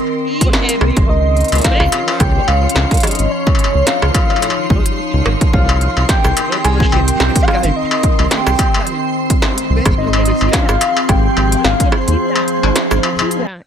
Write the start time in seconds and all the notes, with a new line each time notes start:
Already playing: D#3 C4 A#4 C6
0.41 kick, closed hi-hat
0.53 snare
0.69 closed hi-hat
0.81 C2, struck metal
0.97 G1, kick, closed hi-hat
1.09 C#2 F3 C#4 C#5 D#5
1.37 closed hi-hat
1.41 closed hi-hat
1.44 closed hi-hat
1.48 C#2, closed hi-hat
1.52 closed hi-hat, struck metal
1.55 closed hi-hat
1.58 closed hi-hat
1.61 snare, closed hi-hat
1.64 F5, kick, closed hi-hat
1.80 C#2, struck metal
1.92 closed hi-hat, struck metal
2.08 struck metal
2.20 C#2 G5, kick, closed hi-hat, struck metal
2.48 C#2 F5, struck metal
2.69 closed hi-hat
2.76 C#2, snare
2.91 kick, closed hi-hat
2.94 closed hi-hat
2.97 closed hi-hat
3.00 closed hi-hat
3.03 D#5, closed hi-hat, struck metal
3.07 closed hi-hat
3.11 closed hi-hat
3.15 closed hi-hat
3.19 G#1, closed hi-hat
3.31 D#4 C#5
3.47 kick, struck metal
3.55 struck metal
3.59 closed hi-hat
3.64 struck metal
3.75 C#2
3.87 F5, snare, closed hi-hat
4.02 C#2, struck metal
4.14 kick, closed hi-hat, struck metal
4.30 struck metal
4.36 struck metal
4.42 closed hi-hat, struck metal
4.50 struck metal
4.70 C#2, kick
4.86 closed hi-hat
5.13 C#2
5.26 G#1, struck metal
5.41 kick, closed hi-hat
5.53 C2 D#3 C4 A#4 F5, kick
5.69 struck metal
5.81 closed hi-hat
5.97 C2, struck metal
6.09 G5, kick, snare, closed hi-hat
6.24 C2, struck metal, cabasa
6.37 closed hi-hat, struck metal
6.52 struck metal
6.65 C2 G#5, closed hi-hat, struck metal
6.80 kick
6.92 C2 G5, struck metal
7.08 closed hi-hat
7.20 C2, snare
7.36 kick, closed hi-hat
7.48 F5, struck metal
7.63 G1, closed hi-hat
7.76 C5 D#5
7.91 struck metal
8.03 kick, closed hi-hat
8.19 C2, struck metal
8.31 G5, snare, closed hi-hat
8.47 C2, struck metal, cabasa
8.59 kick, closed hi-hat, struck metal
8.74 struck metal
8.87 closed hi-hat
9.30 kick, closed hi-hat
9.42 snare
9.58 closed hi-hat
9.70 C2
9.86 G1, kick, closed hi-hat, struck metal
9.98 G#1 F3 G#4 D#5
10.13 struck metal
10.25 closed hi-hat
10.41 G#1, struck metal
10.53 F5, kick, snare, closed hi-hat
10.69 G#1, struck metal, cabasa
10.81 closed hi-hat, struck metal
10.97 struck metal
11.09 G#1 G5, kick, closed hi-hat, struck metal
11.37 G#1, struck metal
11.52 closed hi-hat
11.64 G#1 F5, snare
11.80 kick, closed hi-hat
11.92 C5, struck metal
12.08 D#2, closed hi-hat
12.36 struck metal
12.48 closed hi-hat
12.63 G#1, struck metal
12.76 snare, closed hi-hat
12.91 G#1, struck metal, cabasa
13.03 struck metal
13.19 struck metal
13.31 closed hi-hat